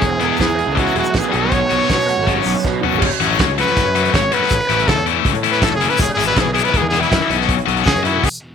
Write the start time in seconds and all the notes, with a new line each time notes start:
Already playing: B3 G#4
0.02 E1 E3, kick, closed hi-hat
0.20 E1 E3 G#3 B3 E4, closed hi-hat
0.39 E2 E4 G#4, kick, snare, closed hi-hat
0.59 G#4, closed hi-hat
0.67 C#2
0.75 E3 G#3 B3 E4 F#4, kick, closed hi-hat
0.95 E1 F#3, closed hi-hat
0.99 F#4
1.14 A1 B3, kick, snare, closed hi-hat
1.19 G#4
1.32 B1 B2 F#3 B3 C#4 F#4, closed hi-hat
1.37 C#5
1.52 B2, kick, closed hi-hat
1.70 B1 F#3 B3 C#4 F#4, closed hi-hat
1.89 B2 C#4, kick, snare, closed hi-hat
2.08 F#4, closed hi-hat
2.17 G#1
2.27 F#3 B3 C#4 F#4, kick, closed hi-hat
2.46 B1 F#3, closed hi-hat
2.64 B2 B3, kick, snare
2.84 F#3 B3 C#4 F#4, floor tom
2.93 G#1
3.02 F#1, kick, crash
3.11 closed hi-hat
3.20 A1 F#3 A3 C#4 F#4, closed hi-hat
3.39 C#2, kick, snare, closed hi-hat
3.47 C#2
3.58 F#3 A3 C#4 F#4 B4, closed hi-hat
3.68 closed hi-hat
3.77 F#1, kick, closed hi-hat
3.86 F#2
3.95 F#3 A3 C#4 F#4, closed hi-hat
4.05 closed hi-hat
4.14 G#1 C#5, kick, snare, closed hi-hat
4.32 F#3 A3 C#4 F#4 B4, closed hi-hat
4.43 snare
4.51 A1, kick, closed hi-hat
4.61 closed hi-hat
4.69 A1 E3 A3 C#4 E4, closed hi-hat
4.79 closed hi-hat
4.87 C#2 A4, kick, snare, closed hi-hat
4.97 E2, closed hi-hat
5.06 E3 A3 C#4 E4, closed hi-hat
5.25 C#2, kick, closed hi-hat
5.34 A2, closed hi-hat
5.43 E3 A3 C#4 E4, closed hi-hat
5.52 B4
5.62 A4, kick, snare, closed hi-hat
5.71 F#1
5.75 G#4
5.81 E3 A3 C#4 E4, closed hi-hat
5.89 B4, closed hi-hat
5.99 E1 G#4, kick, closed hi-hat
6.14 G#1 B3 E4 G#4
6.18 E3 G#3, closed hi-hat
6.27 B4
6.36 B1 G#4, kick, snare, closed hi-hat
6.45 B1
6.53 E3 G#3 B3 E4 G#4, closed hi-hat
6.64 B4, closed hi-hat
6.74 E1 G#4, kick, closed hi-hat
6.83 E2
6.89 E4 G#4
6.93 E3 G#3 B3, closed hi-hat
7.01 E4, closed hi-hat
7.12 F#2, kick, snare, closed hi-hat
7.30 B1 F#3 B3 C#4 F#4, closed hi-hat
7.41 snare
7.49 kick, closed hi-hat
7.58 closed hi-hat
7.66 B1 F#3 B3 C#4 F#4, closed hi-hat
7.77 closed hi-hat
7.86 C#2 G#4, kick, snare, closed hi-hat
7.96 F#2, closed hi-hat
8.03 F#3 B3 C#4 E4 F#4, closed hi-hat
8.23 C#2 G#4, kick, closed hi-hat